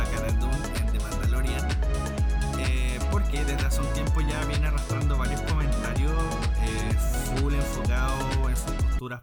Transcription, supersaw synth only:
0.00 0.26 G#3 medium
0.00 0.26 C#4 medium
0.00 0.26 E4 medium
0.00 0.26 B4 medium
0.00 0.26 C#5 loud
0.29 0.61 G#3 medium
0.29 0.61 C#4 medium
0.29 0.61 E4 medium
0.29 0.61 B4 medium
0.29 0.61 G#5 loud
0.64 0.87 G#3 medium
0.64 0.87 C#4 medium
0.64 0.87 E4 medium
0.64 0.87 B4 medium
0.64 0.87 E5 loud
1.12 1.21 G#3 medium
1.12 1.21 C#4 medium
1.12 1.21 E4 medium
1.12 1.21 B4 medium
1.12 1.21 E5 medium
1.23 1.38 C#4 medium
1.23 1.38 E4 medium
1.23 1.38 C#5 medium
1.23 1.38 E5 loud
1.47 1.80 G#3 medium
1.47 1.80 C#4 medium
1.47 1.80 E4 medium
1.47 1.80 C#5 medium
1.47 1.80 F#5 medium
1.82 2.15 G#3 medium
1.82 2.15 C#4 medium
1.82 2.15 E4 medium
1.82 2.15 C#5 medium
1.82 2.15 D#5 medium
2.18 2.50 G#3 medium
2.18 2.50 C#4 medium
2.18 2.50 E4 medium
2.18 2.50 C#5 medium
2.18 2.50 G#5 loud
2.53 2.76 G#3 medium
2.53 2.76 C#4 medium
2.53 2.76 E4 medium
2.53 2.76 C#5 medium
2.53 2.76 E5 loud
3.01 3.10 G#3 medium
3.01 3.09 C#4 medium
3.01 3.10 E4 medium
3.01 3.10 C#5 medium
3.01 3.09 E5 medium
3.12 3.27 A3 medium
3.12 3.27 C#4 medium
3.12 3.27 E4 medium
3.12 3.27 B4 medium
3.12 3.27 E5 loud
3.36 3.69 A3 medium
3.36 3.69 C#4 medium
3.36 3.69 E4 medium
3.36 3.69 B4 medium
3.36 3.69 F#5 medium
3.71 4.04 A3 medium
3.71 4.04 C#4 medium
3.71 4.04 E4 medium
3.71 4.04 B4 medium
3.71 4.04 C#5 medium
4.07 4.39 A3 medium
4.07 4.39 C#4 medium
4.07 4.39 E4 medium
4.07 4.39 B4 medium
4.07 4.39 A5 loud
4.42 4.65 A3 medium
4.42 4.65 C#4 medium
4.42 4.65 E4 medium
4.42 4.65 B4 medium
4.42 4.65 E5 loud
4.89 4.98 A3 medium
4.89 4.98 C#4 medium
4.89 4.98 E4 medium
4.89 4.98 B4 medium
4.89 4.98 E5 medium
5.01 5.15 A3 medium
5.01 5.15 E4 medium
5.01 5.15 F#4 medium
5.01 5.15 C#5 medium
5.01 5.15 E5 loud
5.25 5.58 A3 medium
5.25 5.58 E4 medium
5.25 5.58 F#4 medium
5.25 5.58 C#5 medium
5.25 5.58 F#5 medium
5.60 5.93 A3 medium
5.60 5.93 E4 medium
5.60 5.93 F#4 medium
5.60 5.93 C#5 medium
5.60 5.93 D#5 medium
5.96 6.28 A3 medium
5.96 6.28 E4 medium
5.96 6.28 F#4 medium
5.96 6.28 C#5 medium
5.96 6.28 G#5 loud
6.31 6.64 A3 medium
6.31 6.64 E4 medium
6.31 6.64 F#4 medium
6.31 6.64 C#5 medium
6.31 6.64 G#5 loud
6.67 6.87 A3 medium
6.67 6.87 E4 medium
6.67 6.87 F#4 medium
6.67 6.87 C#5 medium
6.67 6.87 G#5 medium
6.90 7.04 G#3 medium
6.90 7.04 C#4 medium
6.90 7.04 E4 medium
6.90 7.04 B4 medium
6.90 7.04 E5 loud
7.14 7.47 G#3 medium
7.14 7.47 C#4 medium
7.14 7.47 E4 medium
7.14 7.47 B4 medium
7.14 7.47 F#5 medium
7.49 7.82 G#3 medium
7.49 7.82 C#4 medium
7.49 7.82 E4 medium
7.49 7.82 B4 medium
7.49 7.82 C#5 loud
7.85 8.17 G#3 medium
7.85 8.17 C#4 medium
7.85 8.17 E4 medium
7.85 8.17 B4 medium
7.85 8.17 G#5 medium
8.20 8.43 G#3 medium
8.20 8.43 C#4 medium
8.20 8.43 E4 medium
8.20 8.43 B4 medium
8.20 8.43 E5 loud
8.67 8.76 G#3 medium
8.67 8.76 C#4 medium
8.67 8.76 E4 medium
8.67 8.76 B4 medium
8.67 8.76 E5 medium
8.79 8.93 G#3 medium
8.79 8.93 C#4 medium
8.79 8.93 E4 medium
8.79 8.93 C#5 medium
8.79 8.93 E5 loud

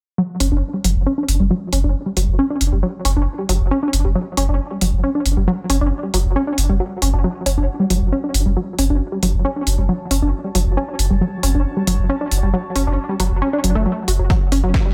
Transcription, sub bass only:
0.40 0.51 F#1 medium
0.52 0.62 F#1 medium
0.84 0.95 F#1 medium
0.96 1.06 F#1 medium
1.28 1.39 F#1 loud
1.40 1.50 F#1 medium
1.73 1.84 F#1 medium
1.84 1.94 F#1 medium
2.17 2.28 F#1 medium
2.28 2.39 F#1 medium
2.61 2.72 F#1 medium
2.72 2.83 F#1 medium
3.05 3.16 F#1 medium
3.17 3.27 F#1 medium
3.49 3.60 F#1 loud
3.61 3.71 F#1 medium
3.93 4.04 F#1 medium
4.05 4.15 F#1 medium
4.37 4.48 F#1 medium
4.49 4.59 F#1 medium
4.82 4.92 F#1 loud
4.93 5.03 F#1 medium
5.26 5.37 F#1 loud
5.37 5.47 F#1 medium
5.70 5.81 F#1 medium
5.81 5.92 F#1 medium
6.14 6.25 F#1 medium
6.25 6.36 F#1 medium
6.58 6.69 F#1 medium
6.70 6.80 F#1 medium
7.02 7.13 F#1 loud
7.14 7.24 F#1 medium
7.46 7.57 F#1 medium
7.58 7.68 F#1 medium
7.90 8.01 F#1 medium
8.02 8.12 F#1 medium
8.34 8.45 F#1 loud
8.46 8.56 F#1 medium
8.78 8.89 F#1 loud
8.90 9.00 F#1 medium
9.23 9.34 F#1 medium
9.34 9.45 F#1 medium
9.67 9.78 F#1 loud
9.78 9.89 F#1 medium
10.11 10.22 F#1 loud
10.22 10.33 F#1 medium
10.55 10.66 F#1 loud
10.66 10.77 F#1 medium
10.99 11.10 F#1 medium
11.11 11.21 F#1 medium
11.43 11.54 F#1 loud
11.55 11.65 F#1 medium
11.87 11.98 F#1 loud
11.99 12.09 F#1 medium
12.32 12.42 F#1 loud
12.43 12.53 F#1 medium
12.76 12.86 F#1 medium
12.87 12.97 F#1 medium
13.20 13.31 F#1 loud
13.31 13.42 F#1 medium
13.64 13.75 F#1 loud
13.75 13.86 F#1 medium
14.08 14.19 F#1 medium
14.19 14.30 F#1 medium
14.52 14.63 F#1 medium
14.64 14.74 F#1 medium

